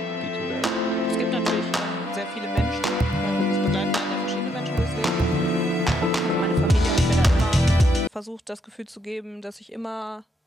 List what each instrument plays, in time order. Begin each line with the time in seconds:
Already playing: string section F3 C4 A4 E5
0.64 tine electric piano A3 C4 E4 F4 C5, clap
1.47 tine electric piano A3 C4 E4 F4 C5, clap
1.75 clap
2.02 string section G3 D4 B4 F5
2.57 low conga
2.84 tine electric piano G3 B3 D4 F4 B4, clap
3.00 low conga
3.13 high conga
3.39 tine electric piano G3 B3 D4 F4 B4
3.67 high conga
3.95 clap
4.50 string section D3 F3 B3 E5
4.77 low conga
5.04 tine electric piano F3 B3 D4 E4 A4, clap
5.20 low conga
5.32 high conga
5.88 clap, high conga, low conga
6.02 tine electric piano F3 B3 D4 E4 A4
6.15 clap
6.29 tine electric piano F3 B3 D4 E4 A4
6.57 high conga
6.69 slap bass E2, tine electric piano G3 B3 D4 E4 B4, string section E4 B4 D5 G5, kick, closed hi-hat, crash
6.85 closed hi-hat
6.98 slap bass E1, open hi-hat, low conga
7.12 slap bass E1, closed hi-hat
7.25 slap bass E2, tine electric piano G3 B3 D4 E4 B4, kick, clap, closed hi-hat
7.39 closed hi-hat, low conga
7.53 slap bass E1, open hi-hat, high conga
7.67 slap bass E1, closed hi-hat
7.79 slap bass E2, tine electric piano G3 B3 D4 E4 B4, kick, closed hi-hat
7.95 closed hi-hat